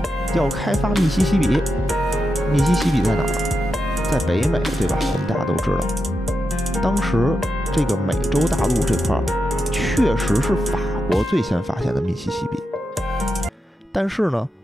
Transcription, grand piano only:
0.04 0.23 C5 loud
0.28 0.71 A#4 medium
0.74 0.92 G#4 medium
1.20 1.85 G4 medium
1.89 2.07 A#4 loud
2.13 2.56 G#4 medium
2.59 3.02 A#4 medium
3.05 3.70 G#4 medium
3.74 3.92 C5 loud
3.97 4.41 A#4 medium
4.42 4.61 G#4 medium
4.89 5.32 A#4 medium
5.35 5.53 C5 medium
5.59 5.77 C5 medium
5.81 6.25 A#4 medium
6.28 6.71 C5 medium
6.75 7.40 A#4 medium
7.42 7.61 C5 loud
7.67 8.10 A#4 medium
8.12 8.30 G#4 medium
8.58 9.24 G4 medium
9.28 9.46 A#4 loud
9.51 9.94 G#4 medium
9.97 10.41 A#4 medium
10.43 11.08 G#4 medium
11.12 11.30 C5 loud
11.36 11.79 A#4 medium
11.81 11.99 G#4 medium
12.27 12.71 A#4 medium
12.73 12.92 C5 medium
12.97 13.15 C5 medium
13.20 13.49 A#4 medium

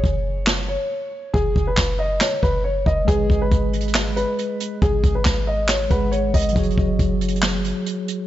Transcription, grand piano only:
0.00 0.65 C#5 medium
0.68 1.30 C#5 medium
1.34 1.65 G#4 loud
1.67 1.97 B4 medium
1.99 2.17 D#5 medium
2.21 2.39 C#5 medium
2.43 2.61 B4 medium
2.64 2.83 C#5 medium
2.86 3.05 D#5 medium
3.08 3.39 G#4 loud
3.42 4.13 B4 medium
4.16 4.78 B4 medium
4.82 5.13 G#4 loud
5.15 5.45 B4 medium
5.47 5.66 D#5 medium
5.69 5.87 C#5 medium
5.91 6.09 B4 medium
6.12 6.30 C#5 medium
6.34 6.52 D#5 medium

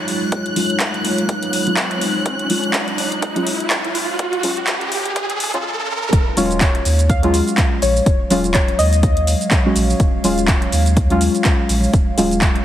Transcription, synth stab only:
0.00 0.53 F#3 loud
0.00 0.54 G#3 medium
0.00 0.54 C#4 medium
0.00 0.54 F4 loud
0.56 0.72 F#3 loud
0.56 0.72 G#3 medium
0.56 0.72 C#4 medium
0.56 0.72 F4 loud
1.66 1.90 F#3 loud
1.66 1.90 G#3 medium
1.66 1.90 C#4 medium
1.66 1.90 F4 loud
2.49 2.73 F#3 medium
2.49 2.73 G#3 medium
2.49 2.73 C#4 medium
2.49 2.73 F4 medium
3.35 4.40 F#3 loud
3.35 4.41 G#3 medium
3.35 4.41 C#4 medium
3.35 4.41 F4 loud
4.43 4.59 F#3 loud
4.43 4.59 G#3 medium
4.43 4.59 C#4 medium
4.43 4.59 F4 loud
5.53 5.64 F#3 loud
5.53 5.64 G#3 medium
5.53 5.64 C#4 medium
5.53 5.65 F4 loud
6.37 6.60 F#3 medium
6.37 6.60 G#3 medium
6.37 6.60 C#4 medium
6.37 6.61 F4 medium
7.22 8.28 F#3 loud
7.22 8.28 G#3 medium
7.22 8.28 C#4 medium
7.22 8.28 F4 loud
8.30 8.46 F#3 loud
8.30 8.46 G#3 medium
8.30 8.46 C#4 medium
8.30 8.47 F4 loud
9.64 10.21 F#3 medium
9.64 10.21 G#3 medium
9.64 10.22 C#4 medium
9.64 10.22 F#4 medium
10.24 10.47 F#3 medium
10.24 10.47 G#3 medium
10.24 10.48 C#4 medium
10.24 10.48 F4 medium
11.10 12.15 F#3 loud
11.10 12.15 G#3 medium
11.10 12.15 C#4 medium
11.10 12.16 F4 loud
12.17 12.33 F#3 loud
12.17 12.33 G#3 medium
12.17 12.34 C#4 medium
12.17 12.34 F4 loud

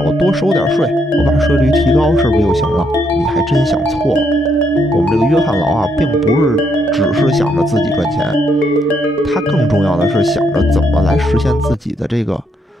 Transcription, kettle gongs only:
0.00 1.70 D3 soft
0.00 0.48 D4 medium
0.53 0.61 D#4 soft
1.14 2.91 D4 soft
1.19 4.75 D2 medium
1.74 1.82 D#4 soft
2.95 3.03 D#4 soft
3.56 4.16 D#4 medium
4.17 4.25 D#4 soft
4.77 6.54 D3 soft
5.38 5.46 D#4 soft
5.98 7.72 D4 soft
6.59 6.67 D#4 soft
7.18 8.87 D3 medium
7.76 7.84 D#4 soft
8.34 9.98 D4 soft
9.47 11.06 D3 soft
10.02 10.10 D#4 soft
10.55 11.74 D4 medium
10.60 11.74 D2 medium
11.10 11.18 D#4 soft

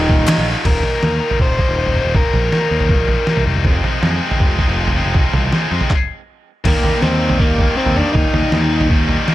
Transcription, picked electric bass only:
0.09 0.25 D#1 loud
0.38 0.54 A#1 medium
0.65 0.81 D#1 medium
1.04 1.19 D#2 medium
1.39 1.55 D#1 medium
1.69 2.00 D#1 medium
2.05 2.21 D#1 medium
2.34 2.50 A#1 medium
2.71 2.99 D#2 medium
2.99 3.15 A#1 medium
3.37 3.66 C2 medium
3.65 3.81 F1 medium
4.03 4.18 F2 medium
4.40 4.56 F1 medium
4.68 5.00 F1 medium
5.06 5.22 F1 medium
5.33 5.50 C2 medium
5.72 5.80 F2 medium
6.65 6.73 D#2 medium
6.84 6.92 D#2 medium
7.03 7.66 D#2 medium
7.86 8.03 D#2 medium
8.15 8.23 D#2 medium
8.34 8.42 D#2 medium
8.52 9.16 D#2 medium

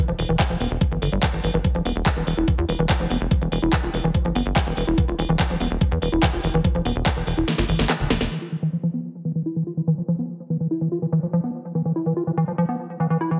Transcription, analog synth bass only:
0.08 0.15 E1 medium
0.19 0.26 E1 loud
0.29 0.36 E1 medium
0.50 0.57 E1 medium
0.60 0.67 E1 loud
0.71 0.78 E1 medium
0.92 0.98 G1 medium
1.02 1.09 G1 loud
1.12 1.19 G1 loud
1.33 1.40 G1 medium
1.44 1.51 G1 loud
1.54 1.61 G1 medium
1.75 1.82 E1 medium
1.85 1.92 E1 loud
1.96 2.03 E1 medium
2.17 2.23 E1 medium
2.27 2.34 E1 loud
2.37 2.44 E1 medium
2.58 2.65 E2 medium
2.69 2.76 E1 loud
2.79 2.86 E1 medium
3.00 3.07 F1 medium
3.10 3.17 F1 loud
3.21 3.28 F1 medium
3.42 3.48 E1 medium
3.52 3.59 E1 loud
3.62 3.69 E1 medium
3.83 3.90 E1 medium
3.94 4.01 E1 loud
4.04 4.11 E1 medium
4.25 4.32 G1 medium
4.35 4.42 G1 loud
4.46 4.53 G1 medium
4.67 4.73 E1 medium
4.77 4.84 E1 loud
4.87 4.94 E1 loud
5.08 5.15 E1 medium
5.19 5.26 E1 loud
5.29 5.36 E1 medium
5.50 5.57 E1 medium
5.60 5.67 E1 loud
5.71 5.78 E1 medium
5.92 5.98 E2 medium
6.02 6.09 E1 loud
6.12 6.19 E1 medium
6.33 6.40 F1 medium
6.44 6.51 F1 loud
6.54 6.61 F1 loud
6.75 6.82 E1 medium
6.85 6.92 E1 loud
6.96 7.03 E1 medium
7.17 7.23 E1 medium
7.27 7.34 E1 loud
7.37 7.44 E1 medium
7.58 7.65 G1 medium
7.69 7.76 G1 loud
7.79 7.86 G1 medium
8.00 8.07 E1 medium
8.10 8.17 E1 loud
8.21 8.28 E1 loud

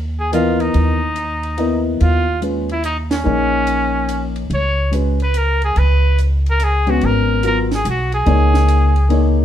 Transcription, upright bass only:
0.00 0.71 D#2 medium
0.74 1.96 D#2 medium
2.01 3.22 D#2 medium
3.26 4.47 A#1 medium
4.50 5.72 C#2 medium
5.76 6.98 C#2 medium
7.03 7.82 G#1 medium
7.85 8.24 B1 medium
8.27 9.44 C#2 medium

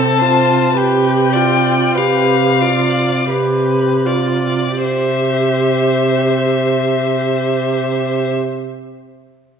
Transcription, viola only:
0.00 0.22 C4 soft
0.21 0.76 F4 soft
0.76 1.37 G4 soft
1.35 1.98 F4 soft
1.96 2.62 G4 soft
2.61 3.29 F4 soft
3.29 4.07 G4 soft
4.05 4.82 F4 soft
4.83 8.33 G4 soft

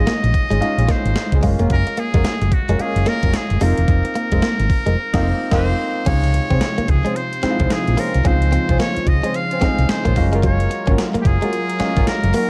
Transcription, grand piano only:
0.00 0.54 G#3 medium
0.00 0.54 C#4 medium
0.00 0.54 D#4 medium
0.00 0.55 F4 medium
0.61 1.40 G#3 medium
0.61 1.42 C#4 medium
0.61 1.43 D#4 medium
0.61 1.42 F4 loud
1.42 2.44 G#3 medium
1.42 2.44 A#3 medium
1.42 2.45 C#4 medium
1.42 2.45 F4 medium
2.78 3.61 G#3 medium
2.78 3.59 A#3 medium
2.78 3.61 C#4 medium
2.78 3.60 F4 medium
3.61 4.63 A#3 medium
3.61 4.63 C4 medium
3.61 4.63 D#4 medium
3.61 4.63 F4 medium
5.14 5.32 A#3 medium
5.14 5.32 C4 medium
5.14 5.32 D#4 medium
5.14 5.32 F4 loud
5.52 5.71 A#3 loud
5.52 5.72 C4 loud
5.52 5.72 D#4 loud
5.52 5.72 F4 loud
6.07 7.09 C3 medium
6.07 7.08 G#3 medium
6.07 7.09 D#4 medium
6.07 7.09 F4 medium
7.43 8.19 G#3 medium
7.43 8.20 C4 medium
7.43 8.20 D#4 medium
7.43 7.52 E4 medium
7.51 8.23 F4 medium
8.25 9.27 G#3 medium
8.25 9.27 C4 medium
8.25 9.27 D#4 medium
8.25 9.27 F4 medium
9.62 10.14 G#3 medium
9.62 10.16 C4 medium
9.62 10.16 D#4 medium
9.62 10.17 G#4 medium
10.16 11.18 G#3 medium
10.16 11.18 A#3 medium
10.16 11.18 C#4 medium
10.16 11.18 F4 medium
11.80 12.50 G#3 medium
11.80 12.50 A#3 medium
11.80 12.50 C#4 medium
11.80 12.50 F4 medium

